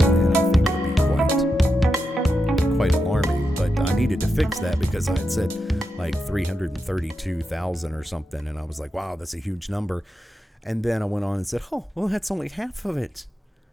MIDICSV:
0, 0, Header, 1, 7, 480
1, 0, Start_track
1, 0, Time_signature, 4, 2, 24, 8
1, 0, Key_signature, 4, "major"
1, 0, Tempo, 645161
1, 9405, End_track
2, 0, Start_track
2, 0, Title_t, "Reed electric piano"
2, 0, Program_c, 0, 4
2, 0, Control_c, 0, 64, 127
2, 2, Note_on_c, 0, 71, 82
2, 3, Note_on_c, 0, 54, 50
2, 6, Note_on_c, 0, 56, 49
2, 8, Control_c, 0, 64, 0
2, 10, Note_on_c, 0, 61, 56
2, 14, Note_on_c, 0, 64, 65
2, 145, Control_c, 0, 64, 127
2, 692, Note_off_c, 0, 54, 0
2, 693, Note_off_c, 0, 56, 0
2, 695, Note_off_c, 0, 61, 0
2, 697, Note_off_c, 0, 64, 0
2, 726, Note_on_c, 0, 52, 50
2, 726, Note_on_c, 0, 75, 87
2, 730, Control_c, 0, 64, 0
2, 733, Note_on_c, 0, 59, 46
2, 737, Note_on_c, 0, 68, 66
2, 738, Note_on_c, 0, 63, 53
2, 742, Note_off_c, 0, 71, 0
2, 832, Note_off_c, 0, 75, 0
2, 841, Note_off_c, 0, 68, 0
2, 882, Control_c, 0, 64, 127
2, 956, Note_on_c, 0, 73, 79
2, 972, Note_on_c, 0, 64, 63
2, 1656, Note_off_c, 0, 64, 0
2, 1680, Note_on_c, 0, 71, 71
2, 1685, Note_off_c, 0, 63, 0
2, 1693, Note_on_c, 0, 63, 60
2, 1699, Note_off_c, 0, 73, 0
2, 1893, Note_off_c, 0, 52, 0
2, 1896, Note_off_c, 0, 59, 0
2, 1910, Note_off_c, 0, 63, 0
2, 1920, Note_on_c, 0, 69, 77
2, 1925, Note_on_c, 0, 51, 47
2, 1927, Note_off_c, 0, 71, 0
2, 1928, Control_c, 0, 64, 0
2, 1931, Note_on_c, 0, 57, 47
2, 1936, Note_on_c, 0, 61, 65
2, 2048, Control_c, 0, 64, 127
2, 2378, Note_off_c, 0, 51, 0
2, 2379, Note_off_c, 0, 61, 0
2, 2381, Note_off_c, 0, 57, 0
2, 2397, Note_on_c, 0, 68, 60
2, 2403, Note_on_c, 0, 53, 48
2, 2407, Note_on_c, 0, 59, 50
2, 2408, Control_c, 0, 64, 0
2, 2409, Note_on_c, 0, 62, 50
2, 2414, Note_off_c, 0, 69, 0
2, 2535, Control_c, 0, 64, 127
2, 2742, Note_off_c, 0, 53, 0
2, 2746, Note_off_c, 0, 62, 0
2, 2886, Note_on_c, 0, 56, 47
2, 2888, Note_on_c, 0, 57, 43
2, 2890, Control_c, 0, 64, 0
2, 2893, Note_on_c, 0, 64, 46
2, 3019, Control_c, 0, 64, 127
2, 3568, Note_off_c, 0, 68, 0
2, 3576, Note_off_c, 0, 59, 0
2, 3798, Note_on_c, 0, 70, 58
2, 3813, Note_off_c, 0, 56, 0
2, 3814, Note_off_c, 0, 57, 0
2, 3816, Note_off_c, 0, 64, 0
2, 3839, Note_off_c, 0, 70, 0
2, 3848, Control_c, 0, 64, 0
2, 3850, Note_on_c, 0, 54, 49
2, 3853, Note_on_c, 0, 71, 75
2, 3857, Note_on_c, 0, 56, 46
2, 3860, Note_on_c, 0, 61, 54
2, 3861, Note_on_c, 0, 64, 56
2, 3993, Control_c, 0, 64, 127
2, 4535, Note_off_c, 0, 54, 0
2, 4539, Note_off_c, 0, 56, 0
2, 4540, Note_off_c, 0, 61, 0
2, 4540, Note_off_c, 0, 64, 0
2, 4568, Note_on_c, 0, 75, 76
2, 4570, Control_c, 0, 64, 0
2, 4579, Note_on_c, 0, 68, 59
2, 4588, Note_off_c, 0, 71, 0
2, 4694, Control_c, 0, 64, 127
2, 5259, Note_off_c, 0, 68, 0
2, 5281, Note_on_c, 0, 73, 74
2, 5288, Note_on_c, 0, 52, 47
2, 5288, Note_on_c, 0, 59, 40
2, 5294, Note_on_c, 0, 63, 50
2, 5298, Note_on_c, 0, 64, 58
2, 5305, Note_off_c, 0, 75, 0
2, 5512, Note_off_c, 0, 64, 0
2, 5522, Note_on_c, 0, 71, 71
2, 5527, Note_off_c, 0, 73, 0
2, 5529, Note_off_c, 0, 63, 0
2, 5538, Note_on_c, 0, 63, 57
2, 5740, Note_off_c, 0, 52, 0
2, 5740, Note_off_c, 0, 59, 0
2, 5753, Note_off_c, 0, 63, 0
2, 5756, Note_on_c, 0, 78, 89
2, 5766, Note_on_c, 0, 51, 45
2, 5768, Note_off_c, 0, 71, 0
2, 5768, Control_c, 0, 64, 0
2, 5770, Note_on_c, 0, 57, 43
2, 5772, Note_on_c, 0, 61, 49
2, 5773, Note_on_c, 0, 69, 74
2, 5903, Control_c, 0, 64, 127
2, 6208, Note_off_c, 0, 78, 0
2, 6217, Note_off_c, 0, 69, 0
2, 6219, Note_off_c, 0, 51, 0
2, 6221, Note_off_c, 0, 57, 0
2, 6222, Note_off_c, 0, 61, 0
2, 6234, Note_on_c, 0, 74, 75
2, 6238, Note_on_c, 0, 53, 42
2, 6245, Note_on_c, 0, 59, 44
2, 6250, Control_c, 0, 64, 0
2, 6251, Note_on_c, 0, 62, 44
2, 6252, Note_on_c, 0, 65, 54
2, 6360, Control_c, 0, 64, 127
2, 6469, Note_off_c, 0, 65, 0
2, 6471, Note_on_c, 0, 76, 74
2, 6484, Note_off_c, 0, 74, 0
2, 6487, Note_on_c, 0, 68, 54
2, 6695, Note_off_c, 0, 53, 0
2, 6698, Note_off_c, 0, 59, 0
2, 6701, Note_off_c, 0, 62, 0
2, 6719, Note_on_c, 0, 56, 40
2, 6721, Note_on_c, 0, 57, 40
2, 6727, Note_on_c, 0, 64, 45
2, 6728, Control_c, 0, 64, 0
2, 6843, Control_c, 0, 64, 127
2, 7060, Note_off_c, 0, 56, 0
2, 7061, Note_off_c, 0, 57, 0
2, 7064, Note_off_c, 0, 64, 0
2, 7166, Note_off_c, 0, 76, 0
2, 7173, Note_off_c, 0, 68, 0
2, 7688, Control_c, 0, 64, 0
2, 9405, End_track
3, 0, Start_track
3, 0, Title_t, "Clean electric guitar"
3, 0, Program_c, 1, 27
3, 21, Note_on_c, 1, 61, 68
3, 123, Note_off_c, 1, 61, 0
3, 260, Note_on_c, 1, 64, 70
3, 362, Note_off_c, 1, 64, 0
3, 492, Note_on_c, 1, 66, 74
3, 598, Note_off_c, 1, 66, 0
3, 886, Note_on_c, 1, 64, 59
3, 947, Note_off_c, 1, 64, 0
3, 978, Note_on_c, 1, 61, 79
3, 1081, Note_off_c, 1, 61, 0
3, 1372, Note_on_c, 1, 59, 66
3, 1431, Note_off_c, 1, 59, 0
3, 1612, Note_on_c, 1, 59, 69
3, 1671, Note_off_c, 1, 59, 0
3, 1850, Note_on_c, 1, 61, 67
3, 1910, Note_off_c, 1, 61, 0
3, 1947, Note_on_c, 1, 61, 79
3, 2047, Note_off_c, 1, 61, 0
3, 2184, Note_on_c, 1, 63, 61
3, 2285, Note_off_c, 1, 63, 0
3, 2431, Note_on_c, 1, 65, 71
3, 2530, Note_off_c, 1, 65, 0
3, 2803, Note_on_c, 1, 61, 59
3, 2865, Note_off_c, 1, 61, 0
3, 2902, Note_on_c, 1, 59, 78
3, 3004, Note_off_c, 1, 59, 0
3, 3299, Note_on_c, 1, 57, 72
3, 3355, Note_off_c, 1, 57, 0
3, 3392, Note_on_c, 1, 59, 62
3, 3490, Note_off_c, 1, 59, 0
3, 3775, Note_on_c, 1, 61, 71
3, 3833, Note_off_c, 1, 61, 0
3, 9405, End_track
4, 0, Start_track
4, 0, Title_t, "Fingered electric bass"
4, 0, Program_c, 2, 33
4, 11, Note_on_c, 2, 28, 98
4, 208, Note_off_c, 2, 28, 0
4, 411, Note_on_c, 2, 32, 72
4, 478, Note_off_c, 2, 32, 0
4, 730, Note_on_c, 2, 37, 83
4, 927, Note_off_c, 2, 37, 0
4, 1196, Note_on_c, 2, 35, 67
4, 1399, Note_off_c, 2, 35, 0
4, 1685, Note_on_c, 2, 33, 70
4, 1884, Note_off_c, 2, 33, 0
4, 1931, Note_on_c, 2, 35, 83
4, 2128, Note_off_c, 2, 35, 0
4, 2333, Note_on_c, 2, 37, 72
4, 2399, Note_off_c, 2, 37, 0
4, 2660, Note_on_c, 2, 32, 75
4, 2853, Note_off_c, 2, 32, 0
4, 2900, Note_on_c, 2, 30, 77
4, 3016, Note_off_c, 2, 30, 0
4, 3139, Note_on_c, 2, 33, 75
4, 3332, Note_off_c, 2, 33, 0
4, 3603, Note_on_c, 2, 30, 67
4, 3803, Note_off_c, 2, 30, 0
4, 3847, Note_on_c, 2, 40, 93
4, 4045, Note_off_c, 2, 40, 0
4, 4247, Note_on_c, 2, 44, 74
4, 4316, Note_off_c, 2, 44, 0
4, 4570, Note_on_c, 2, 37, 76
4, 4767, Note_off_c, 2, 37, 0
4, 5033, Note_on_c, 2, 35, 80
4, 5237, Note_off_c, 2, 35, 0
4, 5520, Note_on_c, 2, 33, 63
4, 5721, Note_off_c, 2, 33, 0
4, 5764, Note_on_c, 2, 35, 88
4, 5963, Note_off_c, 2, 35, 0
4, 6165, Note_on_c, 2, 37, 73
4, 6235, Note_off_c, 2, 37, 0
4, 6257, Note_on_c, 2, 37, 73
4, 6451, Note_off_c, 2, 37, 0
4, 6500, Note_on_c, 2, 32, 65
4, 6693, Note_off_c, 2, 32, 0
4, 6739, Note_on_c, 2, 30, 84
4, 6856, Note_off_c, 2, 30, 0
4, 6980, Note_on_c, 2, 33, 68
4, 7173, Note_off_c, 2, 33, 0
4, 7445, Note_on_c, 2, 28, 57
4, 7644, Note_off_c, 2, 28, 0
4, 9405, End_track
5, 0, Start_track
5, 0, Title_t, "Muted clean electric guitar strokes"
5, 739, Note_on_c, 9, 29, 42
5, 813, Note_off_c, 9, 29, 0
5, 1228, Note_on_c, 9, 29, 40
5, 1303, Note_off_c, 9, 29, 0
5, 1709, Note_on_c, 9, 29, 34
5, 1783, Note_off_c, 9, 29, 0
5, 2662, Note_on_c, 9, 29, 36
5, 2736, Note_off_c, 9, 29, 0
5, 3149, Note_on_c, 9, 29, 37
5, 3223, Note_off_c, 9, 29, 0
5, 3633, Note_on_c, 9, 29, 31
5, 3708, Note_off_c, 9, 29, 0
5, 9405, End_track
6, 0, Start_track
6, 0, Title_t, "Muted fingered electric bass strokes"
6, 1129, Note_on_c, 9, 29, 39
6, 1204, Note_off_c, 9, 29, 0
6, 4963, Note_on_c, 9, 29, 37
6, 5038, Note_off_c, 9, 29, 0
6, 9405, End_track
7, 0, Start_track
7, 0, Title_t, "Drums"
7, 3, Note_on_c, 9, 36, 98
7, 11, Note_on_c, 9, 42, 76
7, 77, Note_off_c, 9, 36, 0
7, 86, Note_off_c, 9, 42, 0
7, 257, Note_on_c, 9, 42, 64
7, 331, Note_off_c, 9, 42, 0
7, 403, Note_on_c, 9, 36, 74
7, 478, Note_off_c, 9, 36, 0
7, 491, Note_on_c, 9, 42, 63
7, 493, Note_on_c, 9, 37, 113
7, 566, Note_off_c, 9, 42, 0
7, 568, Note_off_c, 9, 37, 0
7, 723, Note_on_c, 9, 36, 93
7, 729, Note_on_c, 9, 42, 63
7, 798, Note_off_c, 9, 36, 0
7, 803, Note_off_c, 9, 42, 0
7, 961, Note_on_c, 9, 42, 80
7, 1035, Note_off_c, 9, 42, 0
7, 1188, Note_on_c, 9, 36, 87
7, 1205, Note_on_c, 9, 42, 58
7, 1263, Note_off_c, 9, 36, 0
7, 1280, Note_off_c, 9, 42, 0
7, 1357, Note_on_c, 9, 36, 76
7, 1432, Note_off_c, 9, 36, 0
7, 1445, Note_on_c, 9, 37, 104
7, 1457, Note_on_c, 9, 42, 80
7, 1519, Note_off_c, 9, 37, 0
7, 1531, Note_off_c, 9, 42, 0
7, 1676, Note_on_c, 9, 36, 79
7, 1680, Note_on_c, 9, 42, 51
7, 1750, Note_off_c, 9, 36, 0
7, 1755, Note_off_c, 9, 42, 0
7, 1922, Note_on_c, 9, 36, 94
7, 1927, Note_on_c, 9, 42, 68
7, 1996, Note_off_c, 9, 36, 0
7, 2002, Note_off_c, 9, 42, 0
7, 2157, Note_on_c, 9, 36, 75
7, 2172, Note_on_c, 9, 42, 67
7, 2231, Note_off_c, 9, 36, 0
7, 2246, Note_off_c, 9, 42, 0
7, 2405, Note_on_c, 9, 42, 69
7, 2407, Note_on_c, 9, 37, 106
7, 2479, Note_off_c, 9, 42, 0
7, 2482, Note_off_c, 9, 37, 0
7, 2649, Note_on_c, 9, 42, 54
7, 2723, Note_off_c, 9, 42, 0
7, 2877, Note_on_c, 9, 42, 80
7, 2951, Note_off_c, 9, 42, 0
7, 3127, Note_on_c, 9, 42, 57
7, 3201, Note_off_c, 9, 42, 0
7, 3276, Note_on_c, 9, 36, 75
7, 3350, Note_off_c, 9, 36, 0
7, 3363, Note_on_c, 9, 37, 100
7, 3375, Note_on_c, 9, 42, 70
7, 3438, Note_off_c, 9, 37, 0
7, 3450, Note_off_c, 9, 42, 0
7, 3519, Note_on_c, 9, 36, 81
7, 3593, Note_off_c, 9, 36, 0
7, 3594, Note_on_c, 9, 36, 86
7, 3601, Note_on_c, 9, 42, 47
7, 3669, Note_off_c, 9, 36, 0
7, 3675, Note_off_c, 9, 42, 0
7, 3841, Note_on_c, 9, 36, 96
7, 3848, Note_on_c, 9, 42, 66
7, 3916, Note_off_c, 9, 36, 0
7, 3922, Note_off_c, 9, 42, 0
7, 4092, Note_on_c, 9, 42, 62
7, 4166, Note_off_c, 9, 42, 0
7, 4240, Note_on_c, 9, 36, 72
7, 4315, Note_off_c, 9, 36, 0
7, 4323, Note_on_c, 9, 42, 61
7, 4325, Note_on_c, 9, 37, 101
7, 4397, Note_off_c, 9, 42, 0
7, 4400, Note_off_c, 9, 37, 0
7, 4561, Note_on_c, 9, 36, 95
7, 4566, Note_on_c, 9, 42, 60
7, 4635, Note_off_c, 9, 36, 0
7, 4641, Note_off_c, 9, 42, 0
7, 4795, Note_on_c, 9, 42, 73
7, 4869, Note_off_c, 9, 42, 0
7, 5026, Note_on_c, 9, 36, 79
7, 5044, Note_on_c, 9, 42, 56
7, 5100, Note_off_c, 9, 36, 0
7, 5118, Note_off_c, 9, 42, 0
7, 5194, Note_on_c, 9, 36, 74
7, 5269, Note_off_c, 9, 36, 0
7, 5284, Note_on_c, 9, 37, 96
7, 5296, Note_on_c, 9, 42, 73
7, 5359, Note_off_c, 9, 37, 0
7, 5371, Note_off_c, 9, 42, 0
7, 5511, Note_on_c, 9, 36, 76
7, 5520, Note_on_c, 9, 42, 49
7, 5586, Note_off_c, 9, 36, 0
7, 5595, Note_off_c, 9, 42, 0
7, 5758, Note_on_c, 9, 36, 79
7, 5766, Note_on_c, 9, 42, 67
7, 5833, Note_off_c, 9, 36, 0
7, 5840, Note_off_c, 9, 42, 0
7, 5994, Note_on_c, 9, 36, 77
7, 6010, Note_on_c, 9, 42, 56
7, 6068, Note_off_c, 9, 36, 0
7, 6084, Note_off_c, 9, 42, 0
7, 6246, Note_on_c, 9, 42, 60
7, 6248, Note_on_c, 9, 37, 97
7, 6321, Note_off_c, 9, 42, 0
7, 6323, Note_off_c, 9, 37, 0
7, 6483, Note_on_c, 9, 42, 51
7, 6557, Note_off_c, 9, 42, 0
7, 6715, Note_on_c, 9, 42, 73
7, 6789, Note_off_c, 9, 42, 0
7, 6968, Note_on_c, 9, 42, 55
7, 7043, Note_off_c, 9, 42, 0
7, 7116, Note_on_c, 9, 36, 73
7, 7190, Note_off_c, 9, 36, 0
7, 7209, Note_on_c, 9, 37, 87
7, 7221, Note_on_c, 9, 42, 64
7, 7283, Note_off_c, 9, 37, 0
7, 7295, Note_off_c, 9, 42, 0
7, 7361, Note_on_c, 9, 36, 72
7, 7435, Note_off_c, 9, 36, 0
7, 7436, Note_on_c, 9, 36, 77
7, 7445, Note_on_c, 9, 42, 49
7, 7510, Note_off_c, 9, 36, 0
7, 7520, Note_off_c, 9, 42, 0
7, 9405, End_track
0, 0, End_of_file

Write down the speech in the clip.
And I think it'll be quite quite alarming. But I needed to fix that because I had said like 332,000 or something, and I was like, wow, that's a huge number. And then I went on and said, oh, well, that's only half of it.